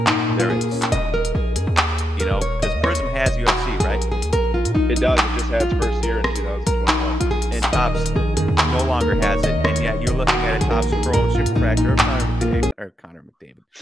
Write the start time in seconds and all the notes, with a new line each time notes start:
Already playing: A#2 A#3 C#4
0.07 A#2 D#4, clap, closed hi-hat
0.28 A#2
0.39 F4, closed hi-hat
0.50 A#3 G#4
0.61 closed hi-hat
0.71 C#4, open hi-hat
0.82 clap, closed hi-hat
0.92 D#1 D#5, closed hi-hat
1.14 A#4
1.25 closed hi-hat
1.35 A#1 G#4
1.56 F#2 G#4, closed hi-hat
1.67 D#2
1.77 clap, closed hi-hat
1.98 closed hi-hat
2.20 A#4, closed hi-hat
2.31 D#1
2.41 C#5, closed hi-hat
2.62 D#5, closed hi-hat
2.74 D#2
2.83 C#5, cross-stick
2.95 closed hi-hat
3.00 D#1
3.26 D#1 D#5, closed hi-hat
3.47 F#4, clap, closed hi-hat
3.69 F#1
3.80 A#1 G#4, closed hi-hat
3.90 A#4
4.02 closed hi-hat
4.12 G#4
4.22 D#2, closed hi-hat
4.33 A#1 A#4, closed hi-hat
4.54 F4
4.65 A#2, closed hi-hat
4.75 A#1 D#4
4.96 D#4, closed hi-hat
5.08 A#1
5.18 clap, closed hi-hat
5.39 closed hi-hat
5.60 F4, closed hi-hat
5.72 A#1
5.82 G#4, closed hi-hat
6.03 A#4, closed hi-hat
6.24 G#4, cross-stick
6.36 closed hi-hat
6.67 A#1 A#4, closed hi-hat
6.88 D#4, clap, closed hi-hat
7.20 A#1 F4, closed hi-hat
7.31 G#4
7.42 closed hi-hat
7.52 open hi-hat
7.63 clap, closed hi-hat
7.73 D#1 D#3 D#5, closed hi-hat
7.95 D#3 A#4
8.06 closed hi-hat
8.16 A#1 D#3 G#4
8.37 F#2 D#3 G#4, closed hi-hat
8.48 D#2
8.58 D#3, clap, closed hi-hat
8.79 D#3, closed hi-hat
9.00 A#3 A#4, closed hi-hat
9.12 D#1
9.21 D#4 C#5, closed hi-hat
9.43 D#3 D#5, closed hi-hat
9.55 D#2
9.64 D#3 C#5, cross-stick
9.76 closed hi-hat
9.81 D#1
9.85 D#3
10.07 D#1 D#3 D#5, closed hi-hat
10.28 D#3 F#4, clap, closed hi-hat
10.50 F#1 D#3
10.61 A#1 G#4, closed hi-hat
10.71 A#3 A#4
10.82 closed hi-hat
10.92 D#4 G#4
11.03 D#2, closed hi-hat
11.13 A#1 A#2 A#4, closed hi-hat
11.35 A#2 F4
11.46 A#2, closed hi-hat
11.55 A#1 A#2 D#4
11.77 A#2 D#4, closed hi-hat
11.89 A#1
11.98 A#2, clap, closed hi-hat
12.20 A#2, closed hi-hat
12.41 A#3 F4, closed hi-hat
12.53 A#1
12.63 C#4 G#4, closed hi-hat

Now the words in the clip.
there is. You know, because Prizm has UFC, right? It does. It just had its first year in 2021. And Topps no longer has it, and yet you're looking at a Topps Chrome Superfractor of Conor McDavid or Conor McDavid,